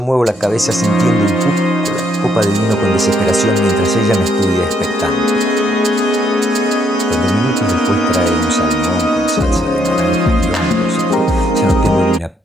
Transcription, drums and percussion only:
0.27 shaker medium
0.43 shaker soft
0.71 shaker medium
0.84 shaker soft
1.00 shaker soft
1.28 shaker soft
1.41 shaker soft
1.57 shaker soft
1.86 shaker medium
1.98 shaker soft
2.14 shaker soft
2.42 shaker medium
2.55 shaker medium
2.71 shaker soft
3.00 shaker medium
3.12 shaker soft
3.28 shaker soft
3.56 shaker medium
3.69 shaker soft
3.85 shaker soft
4.14 shaker medium
4.26 shaker soft
4.42 shaker soft
4.71 shaker medium
4.84 shaker medium
5.00 shaker soft
5.28 shaker medium
5.41 shaker medium
5.57 shaker soft
5.85 shaker medium
5.98 shaker medium
6.14 shaker soft
6.42 shaker medium
6.55 shaker soft
6.71 shaker soft
7.00 shaker medium
7.12 shaker medium
7.28 shaker soft
7.57 shaker medium
7.69 shaker medium
7.85 shaker soft
8.14 shaker medium
8.27 shaker medium
8.42 shaker soft
8.71 shaker medium
8.84 shaker soft
9.00 shaker soft
9.28 shaker medium
9.41 kick loud
9.41 shaker medium
9.56 low conga medium
9.56 shaker soft
9.85 shaker medium
9.98 shaker soft
10.14 shaker soft
10.26 kick loud
10.26 high conga medium
10.42 shaker medium
10.55 clap medium
10.55 shaker medium
10.71 high conga medium
10.71 shaker soft
10.99 shaker medium
11.12 shaker medium
11.28 kick medium
11.28 shaker soft
11.57 shaker medium
11.69 kick medium
11.69 shaker medium
11.85 low conga medium
11.85 shaker soft
12.14 shaker medium

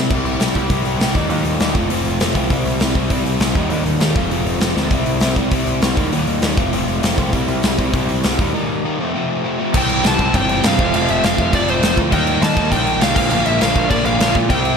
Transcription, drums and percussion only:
0.10 kick loud
0.10 crash medium
0.26 open hi-hat soft
0.40 snare medium
0.40 open hi-hat medium
0.55 kick medium
0.55 open hi-hat soft
0.70 kick loud
0.70 open hi-hat medium
0.85 open hi-hat soft
1.00 snare loud
1.00 open hi-hat medium
1.15 kick medium
1.15 open hi-hat soft
1.30 open hi-hat medium
1.45 open hi-hat medium
1.60 snare medium
1.60 open hi-hat medium
1.75 kick medium
1.75 open hi-hat soft
1.90 open hi-hat medium
2.05 open hi-hat soft
2.20 snare loud
2.20 open hi-hat medium
2.35 kick medium
2.35 open hi-hat medium
2.50 kick medium
2.50 open hi-hat medium
2.65 open hi-hat medium
2.80 snare medium
2.80 open hi-hat medium
2.95 kick medium
2.95 open hi-hat soft
3.10 kick medium
3.10 open hi-hat medium
3.25 open hi-hat soft
3.40 snare loud
3.40 open hi-hat medium
3.55 kick medium
3.55 open hi-hat soft
3.70 open hi-hat medium
3.86 open hi-hat soft
4.00 snare medium
4.00 open hi-hat medium
4.16 kick loud
4.16 open hi-hat soft
4.31 open hi-hat medium
4.46 open hi-hat soft
4.61 snare loud
4.61 open hi-hat medium
4.77 snare medium
4.91 kick loud
4.91 open hi-hat medium
5.06 open hi-hat medium
5.20 snare medium
5.20 open hi-hat medium
5.36 kick medium
5.36 open hi-hat soft
5.51 kick medium
5.51 open hi-hat medium
5.67 open hi-hat medium
5.82 snare loud
5.82 open hi-hat medium
5.97 kick medium
5.97 open hi-hat soft
6.12 open hi-hat medium
6.27 open hi-hat soft
6.42 snare loud
6.42 open hi-hat medium
6.57 kick loud
6.57 open hi-hat soft
6.73 open hi-hat medium
6.88 open hi-hat soft
7.03 snare loud
7.03 open hi-hat medium
7.18 kick medium
7.18 open hi-hat medium
7.33 kick medium
7.33 open hi-hat medium
7.48 open hi-hat medium
7.63 snare loud
7.63 open hi-hat medium
7.79 kick medium
7.79 open hi-hat medium
7.94 kick loud
7.94 open hi-hat medium
8.09 open hi-hat medium
8.24 snare loud
8.24 open hi-hat medium
8.39 kick medium
8.39 open hi-hat soft
9.74 kick loud
9.74 crash loud
9.74 crash medium
9.89 crash medium
10.04 snare medium
10.04 crash medium
10.19 kick medium
10.19 crash medium
10.34 kick loud
10.34 crash medium
10.49 crash medium
10.63 snare loud
10.63 crash medium
10.79 kick loud
10.79 crash medium
10.94 crash medium
11.08 crash medium
11.24 snare loud
11.24 crash medium
11.38 kick medium
11.38 crash medium
11.53 kick loud
11.53 crash medium
11.68 crash medium
11.83 snare loud
11.83 crash medium
11.97 kick medium
11.97 crash medium
12.12 kick medium
12.12 crash medium
12.27 crash medium
12.42 snare loud
12.42 crash medium
12.57 kick medium
12.57 crash medium
12.72 kick medium
12.72 crash medium
12.87 crash medium
13.01 snare loud
13.01 crash medium
13.16 kick loud
13.16 crash loud
13.31 crash medium
13.46 crash medium
13.61 snare loud
13.61 crash medium
13.75 kick medium
13.75 crash medium
13.91 kick medium
13.91 crash medium
14.05 crash medium
14.20 snare loud
14.20 crash medium
14.35 kick medium
14.35 crash medium
14.50 kick loud
14.50 crash medium
14.65 crash medium

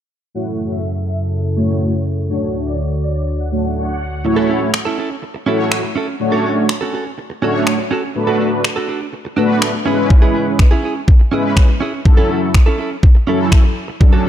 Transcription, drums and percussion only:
4.74 finger snap loud
5.72 finger snap loud
6.69 finger snap loud
7.67 finger snap loud
8.64 finger snap loud
9.62 finger snap loud
10.10 kick loud
10.59 finger snap loud
10.59 kick loud
11.08 kick loud
11.57 finger snap loud
11.57 kick loud
12.05 kick loud
12.54 finger snap loud
12.54 kick medium
13.03 kick loud
13.52 finger snap loud
13.52 kick loud
14.01 kick loud

